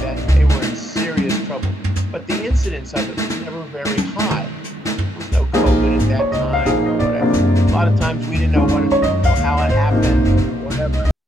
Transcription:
Already playing: upright bass A#1, upright piano D#5
0.16 snare
0.27 upright bass C#2, snare
0.49 snare
0.61 snare, hi-hat pedal
0.96 snare
1.17 high tom
1.28 snare, hi-hat pedal
1.62 floor tom
1.84 floor tom
1.95 floor tom, hi-hat pedal
2.29 snare
2.50 kick
2.62 hi-hat pedal
2.96 snare
3.17 snare
3.29 snare, hi-hat pedal
3.85 snare
3.97 hi-hat pedal, high tom
4.19 snare
4.31 mid tom
4.64 hi-hat pedal
4.85 snare
4.98 floor tom
5.20 snare
5.32 kick, hi-hat pedal
5.53 upright piano F3 A#3 D#4 G#4, snare
5.65 upright bass A#1, brush sweep, kick, snare, crash
5.99 upright bass G#1, kick, snare, hi-hat pedal
6.19 upright piano C#5, muted upright bass stroke
6.32 upright bass C#2, upright piano D#5, brush sweep, kick, snare
6.53 upright piano F5
6.65 upright bass A#1, upright piano F3 A#3 D#4 G#4, kick, snare, hi-hat pedal
6.86 upright piano D#5
6.99 upright bass A#2, upright piano D5, brush sweep, kick, snare
7.20 upright piano C3 F3 A#3 D4
7.33 upright bass F#2, kick, snare, hi-hat pedal
7.55 snare
7.67 upright bass G#2, brush sweep, kick, snare
8.00 upright bass A#2, kick, snare, hi-hat pedal
8.22 snare
8.34 upright bass D#2, brush sweep, kick, snare
8.55 upright piano D#3 G#3 C#4 F4
8.67 upright bass F2, kick, snare, hi-hat pedal
8.90 upright piano C#5, muted upright bass stroke, snare
9.02 upright bass F#2, upright piano D#5, brush sweep, kick, snare
9.23 upright piano F5, kick, crash
9.35 upright bass D#2, hi-hat pedal
9.57 upright piano D#5, snare
9.69 upright bass G#1, upright piano C5, brush sweep, kick, snare
9.91 upright piano C3 F3 A#3 D#4
10.02 upright bass B1, kick, snare, hi-hat pedal
10.14 upright bass G#1
10.24 upright bass F#1, snare
10.36 upright bass A#1, brush sweep, kick, snare
10.70 upright bass C2, kick, snare, hi-hat pedal
10.92 upright piano D#5, snare
11.04 upright bass C#2, upright piano D#5, brush sweep, kick, snare

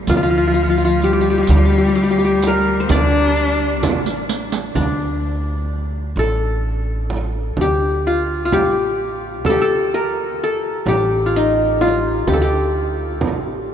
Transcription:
0.07 upright bass D2, cello F3, qanun F4, riq, frame drum
0.17 qanun F4
0.23 qanun F4
0.31 qanun F4
0.37 qanun F4
0.47 qanun F4
0.54 qanun F4, riq
0.63 qanun F4
0.69 qanun F4
0.78 qanun F4
0.85 qanun F4
1.00 cello G3, qanun G4, riq
1.13 qanun G4
1.21 qanun G4
1.30 qanun G4
1.38 qanun G4
1.43 qanun G4
1.47 upright bass D2, riq, frame drum
1.51 qanun G4
1.57 qanun G4
1.65 qanun G4
1.72 qanun G4
1.78 qanun G4
1.88 qanun G4
1.95 qanun G4, riq
2.03 qanun G4
2.10 qanun G4
2.18 qanun G4
2.25 qanun G4
2.43 riq, frame drum
2.47 qanun A#4
2.80 qanun C5
2.89 upright bass D2, cello D4, qanun D5, riq, frame drum
3.36 riq
3.82 upright bass A1, riq, frame drum
4.06 riq
4.29 riq
4.52 riq
4.75 upright bass D2, qanun D4, frame drum
6.16 upright bass A1, qanun A4, frame drum
7.10 frame drum
7.57 upright bass D2, frame drum
7.61 qanun G4
8.07 qanun F4
8.45 qanun F4
8.50 upright bass A1, qanun G4, frame drum
9.44 upright bass D2, qanun A4, frame drum
9.50 qanun G4
9.62 qanun A4
9.94 qanun A#4
10.44 qanun A4
10.86 upright bass A1, qanun G4, frame drum
11.26 qanun F4
11.36 qanun D#4
11.81 qanun F4, frame drum
12.27 upright bass D2, qanun G4, frame drum
12.33 qanun A4
12.42 qanun G4
13.21 upright bass A1, frame drum

